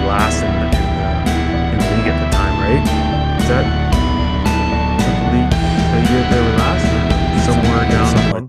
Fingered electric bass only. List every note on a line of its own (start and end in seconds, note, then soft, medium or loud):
0.00 0.14 D1 medium
0.19 0.41 D1 medium
0.46 0.68 D1 medium
0.73 0.95 D1 medium
1.00 1.22 D1 medium
1.27 1.48 D1 medium
1.54 1.75 D1 medium
1.81 2.02 A1 medium
2.07 2.29 D2 medium
2.32 2.55 D1 medium
2.61 2.82 D1 medium
2.87 3.08 D1 medium
3.14 3.35 D1 medium
3.41 3.62 D1 medium
3.67 3.88 D1 medium
3.93 4.15 D1 medium
4.19 4.41 D1 medium
4.45 4.68 D1 medium
4.72 4.94 D1 medium
4.99 5.21 A1 medium
5.26 5.48 D2 medium
5.52 5.74 D1 medium
5.79 6.01 D1 medium
6.05 6.27 D1 medium
6.32 6.54 D1 medium
6.57 6.80 D1 medium
6.84 7.07 D1 medium
7.10 7.33 D1 medium
7.37 7.60 D1 medium
7.63 7.86 D1 medium
7.91 8.13 D1 medium
8.17 8.32 A1 medium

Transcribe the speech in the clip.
last in the in the in the league at the time, right? Is that is that the league a year they were last or somewhere Something- it was down something like